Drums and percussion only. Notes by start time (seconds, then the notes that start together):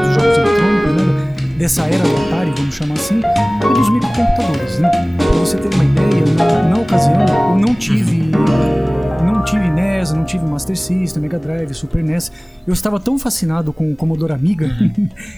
0.19 hi-hat pedal, ride
0.45 snare
0.58 ride
0.98 hi-hat pedal, ride
1.38 ride
1.77 snare, hi-hat pedal
1.91 snare
2.03 snare
2.16 kick, crash
2.56 hi-hat pedal, ride
2.82 ride
2.96 snare, ride
3.22 kick
3.36 hi-hat pedal, ride
3.62 ride
3.75 ride
4.01 snare
4.14 hi-hat pedal, ride
4.40 snare, ride
4.54 ride
4.93 hi-hat pedal, ride
5.19 snare
5.33 snare, ride
5.58 kick
5.72 snare, hi-hat pedal, ride
5.97 kick, ride
6.11 ride
6.25 snare
6.37 snare
6.49 hi-hat pedal, ride
6.75 ride
6.88 ride
7.15 kick
7.27 hi-hat pedal, ride
7.67 ride
8.07 hi-hat pedal, mid tom
8.20 mid tom
8.33 mid tom
8.47 kick, crash
8.72 cymbal swell